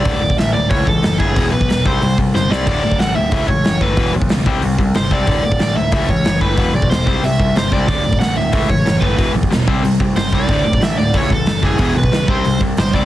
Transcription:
Already playing: D5
0.04 D1 D2 A2 D3, kick, open hi-hat
0.21 D1 D2 A2
0.30 kick
0.38 A1 D2 A2 E5, snare, open hi-hat
0.53 D1 D2 A2 D5
0.70 C#2 A2 E3 A3 C#5, kick, open hi-hat
0.86 C#2 A2 E3 A4, kick
1.03 F#1 A2 E3, snare, open hi-hat
1.19 G1 A2 E3 A3 G#4, kick
1.36 E1 E2 B2 E3, kick, open hi-hat
1.52 B1 E2 B2 B4
1.61 kick
1.69 E1 E2 B2, snare, open hi-hat
1.85 C2 C3 G3 C4 C5, kick
2.02 C2 C3 G3, open hi-hat
2.18 C2 C3 G3, kick
2.34 G1 C3 G3 C5, snare
2.50 C2 C3 G3 C4 D5, snare
2.67 D1 D2 A2 D3 D5, kick, open hi-hat, crash
2.83 D1 D2 A2
2.92 kick
2.99 A1 D2 A2 F#5, snare, open hi-hat
3.15 D1 D2 A2 E5
3.32 C#2 A2 E3 A3, kick, open hi-hat
3.48 C#2 A2 E3 C#5, kick
3.64 F#1 A2 E3, snare, open hi-hat
3.81 G1 A2 E3 A3 B4, kick
3.96 E1 E2 B2 E3, kick, open hi-hat
4.14 B1 E2 B2
4.21 kick
4.29 C#2 E2 B2, snare, open hi-hat
4.46 C2 C3 G3 C4, kick
4.62 C2 C3 G3, open hi-hat
4.78 C2 C3 G3, kick
4.94 G1 C3 G3 C5, snare, open hi-hat
5.10 C2 C3 G3 C4 D5, kick
5.27 D1 D2 A2 D3, kick, open hi-hat
5.43 D1 D2 A2
5.52 kick
5.59 A1 D2 A2 D5, snare, open hi-hat
5.76 D1 D2 A2 E5
5.92 C#2 A2 E3 A3 E5, kick, open hi-hat
6.08 C#2 A2 E3 C#5, kick
6.25 F#1 A2 E3, snare, open hi-hat
6.41 G1 A2 E3 A3 B4, kick
6.57 E1 E2 B2 E3, kick, open hi-hat
6.74 B1 E2 B2 D5
6.82 kick
6.90 E1 E2 B2 C5, snare, open hi-hat
7.06 C2 C3 G3 C4, kick
7.22 C2 C3 G3 E5, open hi-hat
7.39 C2 C3 G3, kick
7.56 G1 C3 G3 C5, snare, open hi-hat
7.71 C2 C3 G3 C4 D5, kick
7.88 D1 D2 A2 D3 D5, kick, open hi-hat
8.04 D1 D2 A2
8.13 kick
8.20 A1 D2 A2 F#5, snare, open hi-hat
8.36 D1 D2 A2 E5
8.52 C#2 A2 E3 A3, kick, open hi-hat
8.70 C#2 A2 E3 C#5, kick
8.85 F#1 A2 E3, snare, open hi-hat
9.00 G1 A2 E3 A3 B4, kick
9.18 E1 E2 B2 E3, kick, open hi-hat
9.34 B1 E2 B2
9.43 kick
9.50 E1 E2 B2, snare, open hi-hat
9.67 C2 C3 G3 C4, kick
9.83 C2 C3 G3, open hi-hat
10.00 C2 C3 G3, kick
10.16 G1 C3 G3 C5, snare, open hi-hat
10.32 C2 C3 G3 C4 D5, kick
10.49 D1 D2 A2 D3, kick, open hi-hat
10.64 D1 D2 A2
10.73 kick
10.81 A1 D2 A2 E5, snare, open hi-hat
10.97 D1 D2 A2 D5
11.14 C#2 A2 E3 A3 C#5, kick, open hi-hat
11.30 C#2 A2 E3 A4, kick
11.46 F#1 A2 E3, snare, open hi-hat
11.62 F#1 A2 E3 A3 G#4, kick
11.79 E1 E2 B2 E3, kick, open hi-hat
11.95 B1 E2 B2 B4
12.04 kick
12.12 C#2 E2 B2, snare, open hi-hat
12.28 C2 C3 G3 C4 C5, kick
12.45 C2 C3 G3, open hi-hat
12.61 C2 C3 G3, kick
12.77 G1 C3 G3 C5, snare, open hi-hat
12.93 C#2 C3 G3 C4 D5, kick

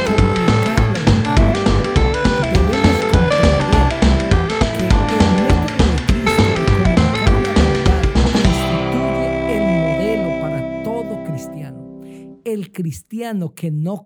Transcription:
Already playing: G2
0.06 G2 C4 E4 A4, ride
0.18 G2 C3, kick, ride
0.36 muted upright bass stroke, ride
0.48 A2 E3 G3 C4 E4, snare, ride
0.66 C4 E4, muted upright bass stroke, ride
0.77 A2 B2, kick, ride
0.95 muted upright bass stroke, snare, ride
1.07 G2 A2, kick, snare, ride
1.25 D4, muted upright bass stroke, ride
1.36 G1 G2 E4, kick, ride
1.54 G4, snare, ride
1.66 G1 D3 G3 B3 G4, snare, ride
1.84 B3 G4, muted upright bass stroke, ride
1.96 B1 D3 A4, kick, snare, ride
2.14 B4, muted upright bass stroke, ride
2.24 C2 D3 G3 B3 G4, kick, snare, ride
2.43 D2 B3 E4 G4, ride
2.55 D2 G2 G4, kick, snare, ride
2.72 A4, muted upright bass stroke, snare, ride
2.84 F2 D3 G3 B3 G4, snare, ride
3.01 B3 G4 A4, muted upright bass stroke, ride
3.13 E2 D3 B4, kick, ride
3.30 D5, muted upright bass stroke, snare, ride
3.43 D2 D3 G3 B3 G4, kick, snare, ride
3.61 B3 D4 G4, muted upright bass stroke, ride
3.73 C2 C3 D4, kick, snare, ride
3.90 E4, ride
4.02 C2 E3 G3 C4 E4, snare, ride
4.20 ride
4.31 E2 B2 G4, kick, ride
4.49 A4, snare, ride
4.61 F2 A2 E4, kick, snare, ride
4.78 G2, ride
4.90 G1 G2 D4, kick, snare, ride
5.08 muted upright bass stroke, snare, ride
5.20 F2 D3 G3 B3 G4, snare, ride
5.38 muted upright bass stroke, ride
5.50 E2 A2, kick, snare, ride
5.68 ride
5.79 D2 B2, kick, snare, ride
5.97 muted upright bass stroke, ride
6.09 C2 C3, kick, ride
6.26 E2 A4, snare, ride
6.37 G2 E3 G3 C4 E4, snare, ride
6.56 C4 E4 G4, muted upright bass stroke, ride
6.67 G2 B2, kick, snare, ride
6.85 E4, kick, ride
6.97 E2 A2 C4, snare, ride
7.15 A4, muted upright bass stroke, ride
7.27 G1 G2 G4, kick, ride
7.44 muted upright bass stroke, ride
7.56 D2 D3 G3 B3 G4, snare, ride
7.74 B3 G4, muted upright bass stroke, snare, ride
7.85 D2 A2, kick, snare, ride
8.03 muted upright bass stroke, kick, ride
8.15 B1 B2, snare
8.25 snare
8.32 muted upright bass stroke, snare
8.44 C2 C3 E3 G3 C4 E4, kick, crash

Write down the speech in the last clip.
comunicar la verdad. Debemos comprender que el método de Cristo de comunicar la verdad constituye el modelo para todo cristiano. El cristiano que no